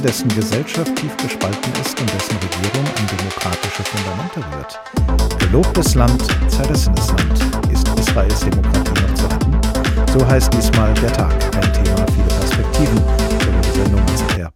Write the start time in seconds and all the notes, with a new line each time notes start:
Already playing: A3 G4 C5 E5, riser
0.07 A3, kick, snare, closed hi-hat
0.19 C4
0.30 A3, snare, open hi-hat
0.41 A3, closed hi-hat
0.52 C4, kick, snare, closed hi-hat
0.64 A3
0.74 A3, snare, open hi-hat
0.86 C4, closed hi-hat
0.97 A3, kick, snare, closed hi-hat
1.08 A3
1.19 C4, snare, open hi-hat
1.30 A3, closed hi-hat
1.41 A3, kick, snare, closed hi-hat
1.53 C4, snare
1.63 A3, snare, open hi-hat
1.75 A3, snare, closed hi-hat
1.85 C4, kick, snare, closed hi-hat
1.97 A3, snare
2.07 A3, snare, open hi-hat
2.19 C4, snare, closed hi-hat
2.30 A3, kick, snare, closed hi-hat
2.41 A3, snare
2.52 C4, snare, open hi-hat
2.64 A3, snare, closed hi-hat
2.74 A3, kick, snare, open hi-hat
2.86 C4, snare
2.96 A3, snare, open hi-hat
3.08 A3, snare, closed hi-hat
3.19 C4, kick, snare, closed hi-hat
3.30 A3, snare
3.41 A3, kick, snare, open hi-hat
3.53 C4, snare, closed hi-hat
3.63 A3, kick, snare, closed hi-hat
3.75 A3, snare
3.85 C4, snare, open hi-hat
3.97 A3, snare, closed hi-hat
4.07 A3
4.19 C4
4.30 A3
4.41 A3
4.52 C4
4.64 A3
4.74 A3
4.86 C4
4.96 A3 G4, kick, closed hi-hat, sub drop
5.08 A1 C4
5.19 A1 A3, open hi-hat
5.30 A1 A3, closed hi-hat
5.35 C5
5.41 C4, kick, clap, closed hi-hat
5.53 B1 A3
5.63 A1 A3, open hi-hat
5.75 A1 C4, closed hi-hat
5.85 A3, kick, closed hi-hat
5.97 A1 A3
6.08 A1 C4, open hi-hat
6.19 A1 A3, closed hi-hat
6.30 A3, kick, clap, open hi-hat
6.42 A1 C4 E5
6.52 A1 A3, open hi-hat
6.64 A1 A3, closed hi-hat
6.74 C4, kick, closed hi-hat
6.86 A1 A3
6.97 A2 A3, kick, open hi-hat
7.08 A1 C4, closed hi-hat
7.19 A3, kick, clap, closed hi-hat
7.30 A1 A3
7.41 A1 C4, clap, open hi-hat
7.53 A1 A3, closed hi-hat
7.63 A3, kick, closed hi-hat
7.75 A1 C4
7.85 A1 A3, open hi-hat
7.97 A1 A3, closed hi-hat
8.07 C4, kick, clap, closed hi-hat
8.19 A1 A3
8.30 A1 A3, open hi-hat
8.41 A1 C4, closed hi-hat
8.52 A3, kick, closed hi-hat
8.64 A1 A3
8.74 A1 C4, open hi-hat
8.86 A1 A3, closed hi-hat
8.96 A3, kick, clap, closed hi-hat
9.08 B1 C4
9.19 A1 A3, open hi-hat
9.30 A1 A3, closed hi-hat
9.41 C4, kick, closed hi-hat
9.52 A1 A3
9.63 A1 A3, open hi-hat
9.75 A1 C4, closed hi-hat
9.85 A3, kick, clap, open hi-hat
9.97 A1 A3
10.07 A1 C4, open hi-hat
10.19 A1 A3, closed hi-hat
10.30 A3, kick, closed hi-hat
10.41 A1 C4
10.52 A2 A3, kick, open hi-hat
10.64 A1 A3, closed hi-hat
10.74 C4, kick, clap, closed hi-hat
10.86 A1 A3
10.96 A1 A3, clap, open hi-hat
11.08 A1 C4, closed hi-hat
11.19 A3, kick, closed hi-hat
11.30 G1 A3
11.41 G1, open hi-hat
11.52 G1 A3, closed hi-hat
11.63 A3, kick, clap, closed hi-hat
11.75 A1 A3
11.85 A1 A3, open hi-hat
11.97 A1 A3, closed hi-hat
12.07 C4, kick, closed hi-hat, ride
12.19 A1 A3
12.30 A1 A3, open hi-hat, ride
12.41 A1 C4, closed hi-hat
12.52 A3, kick, clap, closed hi-hat, ride
12.64 B1 A3
12.74 A1 C4, open hi-hat, ride
12.86 A1 A3, closed hi-hat
12.97 A3, kick, closed hi-hat, ride
13.08 A1 C4
13.19 A1 A3, open hi-hat, ride
13.30 A1 A3, closed hi-hat
13.41 C4, kick, clap, open hi-hat, ride
13.53 A1 A3 A5
13.63 A1 A3, open hi-hat, ride
13.75 A1 C4, closed hi-hat
13.85 A3, kick, closed hi-hat, ride
13.97 A1 A3
14.07 A2 C4, kick, open hi-hat, ride
14.19 A1 A3, closed hi-hat
14.30 A3, kick, clap, closed hi-hat, ride